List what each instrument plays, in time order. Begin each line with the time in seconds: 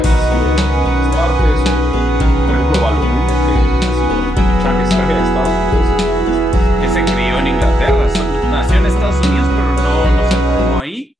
Already playing: twelve-string acoustic guitar B3 D#4 F#4
0.04 sub bass B1, twelve-string acoustic guitar D#3, accordion B4 F#5 C#6 D#6, kick, crash, ride
0.31 twelve-string acoustic guitar B3
0.45 sub bass C#2
0.58 twelve-string acoustic guitar C#4, synth texture G#4, snare, ride, tambourine
0.85 sub bass B1, twelve-string acoustic guitar B3
1.12 twelve-string acoustic guitar C#4, ride
1.39 sub bass B1, twelve-string acoustic guitar F#4, kick
1.66 twelve-string acoustic guitar C#4, snare, ride, tambourine
1.93 sub bass A#1, twelve-string acoustic guitar B3
2.20 sub bass B1, twelve-string acoustic guitar D#3, kick, ride
2.47 twelve-string acoustic guitar B3
2.61 sub bass C#2
2.74 twelve-string acoustic guitar C#4, snare, ride, tambourine
3.01 sub bass B1, twelve-string acoustic guitar B3
3.29 twelve-string acoustic guitar C#4, ride
3.55 sub bass B1, twelve-string acoustic guitar F#4, kick
3.82 twelve-string acoustic guitar C#4, snare, ride, tambourine
4.10 sub bass D#1, twelve-string acoustic guitar B3
4.36 sub bass E1, twelve-string acoustic guitar F#3, accordion G#4 B5 E6, kick, ride
4.64 twelve-string acoustic guitar B3
4.77 sub bass F#1
4.91 twelve-string acoustic guitar E4, snare, ride, tambourine
5.18 sub bass E1, twelve-string acoustic guitar B3
5.45 twelve-string acoustic guitar E4, synth texture F#4, ride
5.72 sub bass E1, twelve-string acoustic guitar G#4, kick
5.99 twelve-string acoustic guitar E4, snare, ride, tambourine
6.26 sub bass D#1, twelve-string acoustic guitar B3
6.53 sub bass E1, twelve-string acoustic guitar F#3, accordion A#5, kick, ride
6.80 twelve-string acoustic guitar B3
6.94 sub bass F#1
7.07 twelve-string acoustic guitar E4, snare, ride, tambourine
7.34 sub bass E1, twelve-string acoustic guitar B3
7.61 twelve-string acoustic guitar E4, kick, ride
7.88 sub bass E1, twelve-string acoustic guitar G#4, kick
8.15 twelve-string acoustic guitar E4, snare, ride, tambourine
8.42 sub bass A#1, twelve-string acoustic guitar B3
8.69 sub bass B1, twelve-string acoustic guitar F#3, synth texture G#4, accordion B4 F#5 C#6 D#6, kick, ride
8.89 synth texture B4
8.96 twelve-string acoustic guitar F#3
9.06 synth texture C#5
9.10 sub bass C#2
9.23 twelve-string acoustic guitar C#4, snare, ride, tambourine
9.50 sub bass B1, twelve-string acoustic guitar F#3
9.77 twelve-string acoustic guitar C#4, ride
10.04 sub bass B1, twelve-string acoustic guitar D#4, kick
10.31 twelve-string acoustic guitar C#4, snare, ride, tambourine
10.58 sub bass A#1, twelve-string acoustic guitar F#3